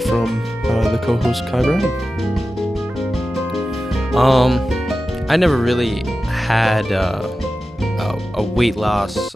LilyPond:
<<
  \new Staff \with { instrumentName = "Nylon-string guitar" } { \time 4/4 \key f \phrygian \tempo 4 = 155 c''8 des''4. ees''4 f''4 | d''8 c''8 bes'8 aes'2 r8 | r8 c''4. bes'8 aes'4. | bes'8 ees''2. bes'8~ |
\key bes \major bes'4 c''8 d''4. c''4 | bes'8 bes'4 r2 c''8 | }
  \new Staff \with { instrumentName = "Flute" } { \time 4/4 \key f \phrygian bes'2. aes'4 | g'2~ g'16 r8. aes'16. c''32 bes'8 | aes'1 | ges'4 ges'4 g'4 ees'8 f'8 |
\key bes \major r1 | r1 | }
  \new Staff \with { instrumentName = "Nylon-string guitar" } { \time 4/4 \key f \phrygian << { <cis' gis'>4. <des' aes' c''>4 <des' aes' c''>4. | <bes e'>4. <bes e'>4 <bes e' aes'>4 <c' ees' aes'>8~ | <c' ees' aes'>4 <c' ees' aes'>4. <c' ees' aes'>4. | <bes des' ges'>4 <bes des' ges'>8 r8 <a ees' g'>8 <a ees' g'>4. |
\key bes \major <d' c''>4. <d' a' c''>4 <d' a' c''>4. | <ges c' f'>4. <ges c' f'>4 <ges c' f'>4 <c' f' bes'>8 | } \\ { bes2 f2 | c2 r2 | f2 c2 | ees2 f2 |
bes2 f2 | aes,2 r2 | } >> }
  \new Staff \with { instrumentName = "Upright bass" } { \clef bass \time 4/4 \key f \phrygian bes,,4. f,8 f,4 f,4 | c,4. g,8 g,4 g,4 | f,4. c,8 c,4 c,4 | ees,4. bes,,8 f,4 c,4 |
\key bes \major bes,,4. f,8 f,4 ees,4 | aes,,4. ees,8 ees,4 d,4 | }
  \new DrumStaff \with { instrumentName = "Drums" } \drummode { \time 4/4 <bd ss sn>8 sn8 sn8 <bd sn>8 <bd ss sn>8 sn8 <ss sn>8 <bd sn>8 | <bd sn>8 <ss sn>8 sn8 <bd sn>8 <bd ss sn>8 sn8 sn8 <bd sn>8 | <bd ss sn>8 sn8 sn8 <bd sn>8 <bd ss sn>8 sn8 <ss sn>8 <bd sn>8 | <bd sn>8 <ss sn>8 sn8 <bd sn>8 <bd ss sn>8 sn8 sn8 <bd sn>8 |
<bd ss sn>8 sn8 sn8 <bd sn>8 <bd ss sn>8 sn8 <ss sn>8 <bd sn>8 | <bd sn>8 <ss sn>8 sn8 <bd sn>8 <bd ss sn>8 sn8 sn8 <bd sn>8 | }
>>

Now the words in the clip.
from uh, the co-host Kai Brown. Um, I never really had uh, a, a weight loss